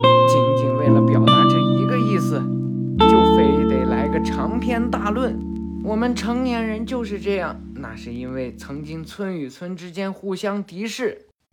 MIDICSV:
0, 0, Header, 1, 3, 480
1, 0, Start_track
1, 0, Key_signature, 2, "major"
1, 0, Tempo, 834492
1, 1220, Tempo, 891530
1, 1692, Time_signature, 4, 2, 24, 8
1, 5094, End_track
2, 0, Start_track
2, 0, Title_t, "Clean electric guitar"
2, 0, Program_c, 0, 27
2, 22, Note_on_c, 0, 72, 89
2, 731, Note_off_c, 0, 72, 0
2, 733, Note_on_c, 0, 74, 87
2, 1434, Note_off_c, 0, 74, 0
2, 1696, Note_on_c, 0, 69, 88
2, 4121, Note_off_c, 0, 69, 0
2, 5094, End_track
3, 0, Start_track
3, 0, Title_t, "Tine electric piano"
3, 0, Program_c, 1, 4
3, 0, Control_c, 1, 64, 127
3, 0, Note_on_c, 1, 46, 79
3, 0, Note_on_c, 1, 58, 60
3, 0, Note_on_c, 1, 60, 65
3, 0, Note_on_c, 1, 62, 62
3, 0, Note_on_c, 1, 65, 77
3, 436, Note_off_c, 1, 46, 0
3, 438, Note_off_c, 1, 58, 0
3, 439, Note_off_c, 1, 60, 0
3, 441, Note_off_c, 1, 62, 0
3, 461, Note_off_c, 1, 65, 0
3, 492, Note_on_c, 1, 46, 70
3, 493, Note_on_c, 1, 57, 73
3, 498, Note_on_c, 1, 60, 71
3, 501, Note_on_c, 1, 62, 72
3, 502, Note_on_c, 1, 64, 87
3, 730, Note_off_c, 1, 46, 0
3, 731, Note_off_c, 1, 57, 0
3, 733, Note_off_c, 1, 60, 0
3, 733, Note_off_c, 1, 62, 0
3, 733, Note_on_c, 1, 48, 80
3, 734, Note_on_c, 1, 55, 60
3, 736, Note_off_c, 1, 64, 0
3, 736, Control_c, 1, 64, 0
3, 736, Note_on_c, 1, 59, 65
3, 739, Note_on_c, 1, 62, 68
3, 743, Note_on_c, 1, 63, 66
3, 778, Note_on_c, 1, 64, 79
3, 783, Note_off_c, 1, 63, 0
3, 828, Control_c, 1, 64, 127
3, 1641, Note_off_c, 1, 48, 0
3, 1641, Note_off_c, 1, 55, 0
3, 1642, Note_off_c, 1, 59, 0
3, 1644, Note_off_c, 1, 62, 0
3, 1662, Note_off_c, 1, 64, 0
3, 1673, Note_on_c, 1, 38, 68
3, 1684, Note_on_c, 1, 54, 73
3, 1695, Note_on_c, 1, 57, 73
3, 1700, Control_c, 1, 64, 0
3, 1706, Note_on_c, 1, 61, 63
3, 1716, Note_on_c, 1, 64, 80
3, 1800, Control_c, 1, 64, 127
3, 4098, Note_off_c, 1, 38, 0
3, 4109, Note_off_c, 1, 54, 0
3, 4120, Note_off_c, 1, 57, 0
3, 4132, Note_off_c, 1, 61, 0
3, 4142, Note_off_c, 1, 64, 0
3, 4969, Control_c, 1, 64, 0
3, 5094, End_track
0, 0, End_of_file